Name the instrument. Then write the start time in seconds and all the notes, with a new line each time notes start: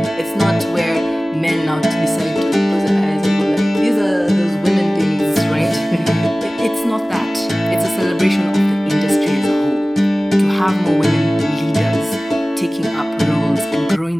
steel-string acoustic guitar
0.04 A3 C#4 E4 A4
0.40 A2 E3 A3 C#4 E4 A4
0.59 A3 C#4 E4 A4
0.77 A3 C#4 E4 A4
0.94 A3 C#4 E4 A4
1.47 A3 C#4 E4 A4
1.83 A2 E3 A3 C#4 E4 A4
2.18 A3 C#4 E4 A4
2.36 A3 C#4 E4 A4
2.52 G3 D4 G4 A4
2.87 G3 D4 G4 A4
3.23 G3 D4 G4 A4
3.40 D4 G4 A4
3.57 G3 D4 G4 A4
3.75 D4 G4 A4
4.28 G3 D4 G4 A4
4.65 G3 D4 G4 A4
5.00 G3 D4 G4 A4
5.19 D4 G4 A4
5.36 A2 E3 A3 C#4 E4 A4
5.71 A3 C#4 E4 A4
6.06 A2 E3 A3 C#4 E4 A4
6.23 A3 C#4 E4 A4
6.41 A3 C#4 E4 A4
6.58 A3 C#4 E4 A4
7.13 A3 C#4 E4 A4
7.49 A2 E3 A3 C#4 E4 A4
7.83 A3 C#4 E4 A4
8.00 A3 C#4 E4 A4
8.19 G3 D4 G4 A4
8.54 G3 D4 G4 A4
8.90 G3 D4 G4 A4
9.08 D4 G4 A4
9.26 G3 D4 G4 A4
9.43 D4 G4 A4
9.96 G3 D4 G4 A4
10.31 G3 D4 G4 A4
10.68 G3 D4 G4 A4
10.86 D4 G4 A4
11.03 A2 E3 A3 C#4 E4 A4
11.39 A3 C#4 E4 A4
11.74 A2 E3 A3 C#4 E4 A4
11.93 A3 C#4 E4 A4
12.12 A3 C#4 E4 A4
12.30 A3 C#4 E4 A4
12.83 A3 C#4 E4 A4
13.19 A2 E3 A3 C#4 E4 A4
13.56 A3 C#4 E4 A4
13.72 A3 C#4 E4 A4
13.89 G3 D4 G4 B4